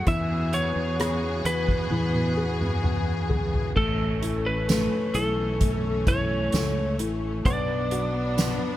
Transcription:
Already playing: C#3
0.06 E2 E3 B3 F#4 G#4 E5, kick, closed hi-hat
0.53 B3 C#5, closed hi-hat
0.76 E2
0.99 G#4, cross-stick, closed hi-hat
1.45 E2 B3 B4, closed hi-hat
1.69 kick
1.90 E2 E3, high tom
2.15 high tom
2.37 G#4
2.61 mid tom
2.83 B3, mid tom
3.29 G#4, floor tom
3.54 floor tom
3.76 A1 E3 A3 C#4 A4, kick, crash
4.22 E4, closed hi-hat
4.46 B4
4.68 A3, snare, closed hi-hat, tambourine
5.14 B1 E4 A4, closed hi-hat
5.61 A3, kick, closed hi-hat
6.07 E4 C#5, kick, closed hi-hat
6.52 C#2 A3, snare, closed hi-hat, tambourine
6.99 A1 E4, closed hi-hat
7.45 B1 F#3 B3 D4 D5, kick, closed hi-hat
7.91 F#4, closed hi-hat
8.37 B3, snare, closed hi-hat, tambourine

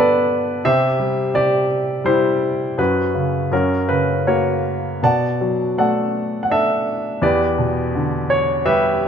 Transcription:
Already playing: G2 D3 G3 B3 D4 A4 B4 D5
0.65 C3 G4 C5 E5
0.99 G3
1.34 C3 G4 D5
2.04 G3 E4 G4 C5
2.78 F#2 F#4 B4
3.15 C#3
3.52 F#2 C#4 F#4 A#4
3.89 C#3 B4
4.27 A#3 F#4 A#4 C#5
5.03 B2 D5 F#5 A5
5.41 F#3
5.78 A3 A4 D5 F#5
6.43 F#5
6.50 D4 A4 E5
7.22 E2 G4 B4 D5
7.58 B2
7.95 D3
8.30 C#5
8.66 G3 G4 B4 E5

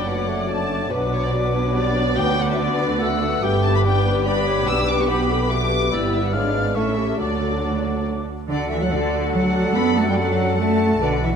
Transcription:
Already playing: F#1 F#2 A3 D4 F#4 D5 D6
0.07 B3 D4 F#4 C#5 F#5
0.29 A3
0.49 A3 D4 F#4 A5
0.90 B1 B2 F#3 B3 D4 F#4 B4 D6
1.13 C#5
1.24 D5
1.33 F#3 D4 F#4 B4 D5
1.54 C#5
1.74 G3 D4 F#4 D5
1.97 F#3
2.16 D2 D3 B3 F#4 B4 G5 D6
2.39 F#5
2.51 E5
2.59 B3 F#4 D5
3.01 A3 B3 F#4 F#5 E6
3.22 A3
3.42 G1 G2 B3 D4 G4 B4 G5 D6
3.63 A5
3.75 B5
3.84 G3 B3 G4 B4 G5
4.06 B4
4.25 G3 B3 G4 D5 B5 D6
4.47 C#5
4.67 B1 B2 G3 B3 G4 B4 E6
4.87 D6
5.00 C#6
5.08 B3 G4 B5
5.32 A4
5.49 A3 B3 G4 B4 D6
5.91 G1 G2 G3 B3 E4 G4 B4 D5 E6
6.14 E5
6.25 F#5
6.33 G#1 G#2 G#3 B3 D4 C#5 D5 F5 F6
6.56 B4
6.75 A1 A2 A3 C#4 E4 A4 E5 C#6
6.98 G4
7.18 D2 D3 F#3 A3 D4 F#4 A4 D5 D6
8.49 D2 D3 F#4 A4 D5 F#5
8.69 E3 E5
8.80 F#3 F#5
8.91 D3 D5
9.33 F#3 F#5
9.76 F#2 B3 B5
9.97 A3 A5
10.08 G3 G5
10.18 F#3 F#5
10.60 A3 A5
11.02 B1 B2 D3 F#4 B4 D5 F#5
11.22 E3 E5

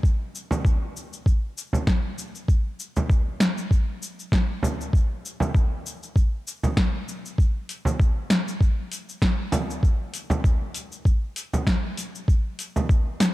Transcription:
0.03 kick, cabasa
0.35 cabasa
0.51 frame drum, cabasa
0.65 kick, cabasa
0.97 cabasa
1.13 cabasa
1.26 kick, cabasa
1.58 cabasa
1.73 frame drum, cabasa
1.87 kick, snare, cabasa
2.18 cabasa
2.35 cabasa
2.48 kick, cabasa
2.80 cabasa
2.96 frame drum, cabasa
3.10 kick, cabasa
3.40 snare, cabasa
3.58 cabasa
3.71 kick, cabasa
4.03 cabasa
4.20 cabasa
4.32 kick, snare, cabasa
4.63 frame drum, cabasa
4.81 cabasa
4.93 kick, cabasa
5.25 cabasa
5.40 frame drum, cabasa
5.55 kick, cabasa
5.86 cabasa
6.03 cabasa
6.16 kick, cabasa
6.47 cabasa
6.63 frame drum, cabasa
6.77 kick, snare, cabasa
7.09 cabasa
7.26 cabasa
7.38 kick, cabasa
7.69 open hi-hat, cabasa
7.85 frame drum, cabasa
8.00 kick, cabasa
8.30 snare, open hi-hat, cabasa
8.48 cabasa
8.61 kick, cabasa
8.92 open hi-hat, cabasa
9.09 cabasa
9.22 kick, snare, cabasa
9.52 open hi-hat, frame drum, cabasa
9.70 cabasa
9.83 kick, cabasa
10.14 open hi-hat, cabasa
10.30 frame drum, cabasa
10.44 kick, cabasa
10.74 open hi-hat, cabasa
10.92 cabasa
11.05 kick, cabasa
11.36 open hi-hat, cabasa
11.53 frame drum, cabasa
11.67 kick, snare, cabasa
11.97 open hi-hat, cabasa
12.15 cabasa
12.28 kick, cabasa
12.59 open hi-hat, cabasa
12.76 frame drum, cabasa
12.89 kick, cabasa
13.20 snare, open hi-hat, cabasa

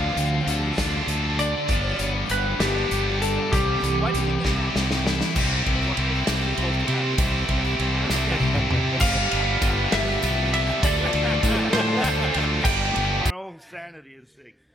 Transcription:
Already playing: D3 F3 D4 F4 F5
0.16 D2 D3 C4 D4, closed hi-hat
0.47 D2 D3 D4 A4, closed hi-hat
0.77 D2 D3 D4 F4, kick, snare, closed hi-hat
1.07 D2 A4, closed hi-hat
1.38 D3 D4 D5, closed hi-hat
1.68 G1 F3 G3 B3 D4, kick, closed hi-hat
1.99 G1 G3 B3 D4, closed hi-hat
2.29 G1 G3 D4 G4 B4, closed hi-hat
2.60 G1 G3 B3 D4 G4, snare, closed hi-hat
2.91 G1 G4, closed hi-hat
3.20 G3 D4 A4, closed hi-hat
3.52 C2 C3 E3 G3 G4, kick, closed hi-hat
3.82 C2 C3 E3 B3, closed hi-hat
4.14 C2 C3 E3 G4, closed hi-hat
4.44 C2 C3 E3 G3 E4, kick, snare
4.75 C2 G4, snare
4.91 snare
5.05 C3 E3 E4, snare
5.21 snare
5.34 C2 C3 E3 G3 C4 E4 G4 E5 B5 C6, kick, crash, tambourine
5.39 E4
5.66 C2 E4 G4, kick, ride
5.82 tambourine
5.96 C2 E3 G3 C4 E4 G4, ride
6.26 C2 C3 E3 G3 C4 E4 G4, snare, ride, tambourine
6.58 C2 C4 E4 G4, ride, tambourine
6.87 C3 G3 C4 E4 G4, ride
7.18 C2 C3 E3 G3 C4 E4 G4 A5, kick, ride, tambourine
7.48 C2 E4 G4, kick, ride
7.65 tambourine
7.78 C2 E3 G3 C4 E4 G4, ride
8.09 C2 C3 E3 G3 C4 E4 G4, snare, tambourine
8.38 C2 C4 E4 G4, high tom, tambourine
8.55 mid tom
8.69 C3 G3 C4 E4 G4, mid tom
8.74 E4
9.00 G1 G3 B3 D4 F4 G4 B4 F5 B5 D6, kick, crash, tambourine
9.31 G1 G3 B3 D4 G4 B4, ride, tambourine
9.62 G1 G3 B3 D4 G4 B4, kick, ride, tambourine
9.92 G1 G3 B3 D4 G4 B4 E5, snare, ride
10.08 tambourine
10.22 C2 G3 B3 D4 G4 B4, ride, tambourine
10.52 G3 B3 D4 G4 B4 E5, ride
10.81 D2 D3 F3 A3 D4 F4 A4 D5 C6, kick, ride, tambourine
10.99 tambourine
11.13 D2 D3 F3 A3 D4 F4 A4, ride, tambourine
11.43 A2 D3 F3 A3 D4 F4 A4, kick, ride, tambourine
11.73 A2 D3 F3 A3 D4 F4 A4 C5, snare, ride
12.03 D2 D3 F3 A3 D4 F4 A4, ride, tambourine
12.33 D2 D3 F3 A3 D4 F4 A4, ride
12.63 G1 G3 B3 D4 F4 G4 B4 G5 B5 D6, kick, tambourine, crash
12.81 tambourine
12.94 G1 G3 B3 D4 G4 B4, ride, tambourine
13.24 G1 G3 B3 D4 G4 B4, kick, ride, tambourine

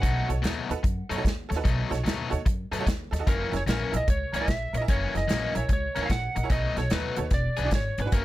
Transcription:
Already playing: F#5
0.02 B1 B2 F#3 A3 D#4, kick, closed hi-hat
0.28 B1 D#4 F#4 A4 C#5, muted overdriven electric guitar stroke, closed hi-hat
0.42 D#2 B2 F#3 A3 D#4, snare, closed hi-hat
0.69 D#2 D#4 F#4 A4 B4, muted overdriven electric guitar stroke, closed hi-hat
0.83 F#2, muted overdriven electric guitar stroke, kick, closed hi-hat
1.09 F#2 B2 F#3 A3 D#4 A4 C#5, closed hi-hat
1.16 D#4 F#4 A4 C#5
1.24 D#2, muted overdriven electric guitar stroke, kick, snare, closed hi-hat
1.49 D#2 A4 C#5, muted overdriven electric guitar stroke, closed hi-hat
1.53 D#4 F#4 A4, snare
1.57 B4
1.64 B1 B2 F#3 A3 D#4, kick, closed hi-hat
1.89 B1 D#4 F#4 A4 C#5, muted overdriven electric guitar stroke, closed hi-hat
1.93 snare
2.04 D#2 B2 F#3 A3 D#4, snare, closed hi-hat
2.30 D#2 D#4 F#4 A4 C#5, muted overdriven electric guitar stroke, closed hi-hat
2.46 F#2, muted overdriven electric guitar stroke, kick, closed hi-hat
2.71 F#2 B2 F#3 A3 D#4 A4 B4, closed hi-hat
2.79 D#4 F#4 A4 C#5
2.87 D#2, muted overdriven electric guitar stroke, kick, snare, closed hi-hat
3.11 D#2 A4 D#5, muted overdriven electric guitar stroke, snare, closed hi-hat
3.19 D#4 F#4 A4 D#5
3.27 F#1 F#2 E3 A#3 C#4 A#4, kick, closed hi-hat
3.51 F#1 E4 G#4 A#4 C#5, muted overdriven electric guitar stroke, snare, closed hi-hat
3.57 C#5
3.66 A#1 F#2 E3 A#3 C#4 A#4, snare, closed hi-hat
3.92 A#1 E4 G#4 A#4 E5, muted overdriven electric guitar stroke, closed hi-hat
3.97 D#5
4.08 C#2 C#5, muted overdriven electric guitar stroke, kick, closed hi-hat
4.32 C#2 F#2 E3 A#3 C#4 A#4 C#5 E5, closed hi-hat
4.40 E4 G#4 A#4 C#5
4.48 A#1, muted overdriven electric guitar stroke, kick, snare, closed hi-hat
4.73 A#1 A#4 C#5, muted overdriven electric guitar stroke, closed hi-hat
4.77 E4 G#4 D#5
4.82 A#4 E5
4.88 F#1 F#2 E3 A#3 C#4 C#5, kick, closed hi-hat
5.14 F#1 E4 G#4 A#4 D#5, muted overdriven electric guitar stroke, snare, closed hi-hat
5.28 A#1 F#2 E3 A#3 C#4, snare, closed hi-hat
5.53 A#1 E4 G#4 A#4 C#5 E5, muted overdriven electric guitar stroke, closed hi-hat
5.69 C#2, muted overdriven electric guitar stroke, kick, closed hi-hat
5.73 C#5
5.95 C#2 F#2 E3 A#3 C#4 A#4 C#5, closed hi-hat
6.02 E4 G#4 A#4 C#5
6.06 F5, kick, closed hi-hat
6.10 A#1 F#5, muted overdriven electric guitar stroke, snare
6.35 A#1 A#4 D#5, muted overdriven electric guitar stroke, closed hi-hat
6.43 E4 G#4 A#4 C#5
6.50 B1 B2 F#3 A3 D#4 D#5, kick, closed hi-hat
6.76 B1 D#4 F#4 A4 C#5, muted overdriven electric guitar stroke, snare, closed hi-hat
6.90 D#2 B2 F#3 A3 D#4 B4, snare, closed hi-hat
7.16 D#2 D#4 F#4 A4 C#5, muted overdriven electric guitar stroke, closed hi-hat
7.31 E1 D5, muted overdriven electric guitar stroke, kick, snare, closed hi-hat
7.57 B1 E3 B3 D4 G#4 B4, closed hi-hat
7.64 D4 F#4 G#4 D5
7.71 G#1, muted overdriven electric guitar stroke, kick, snare, closed hi-hat
7.75 C#5
7.98 G#1 G#4 C#5, muted overdriven electric guitar stroke, closed hi-hat
8.02 D4 B4
8.07 F#4 G#4 B4
8.12 F#1 F#2 E3 A#3 C#4 A#4, kick, closed hi-hat

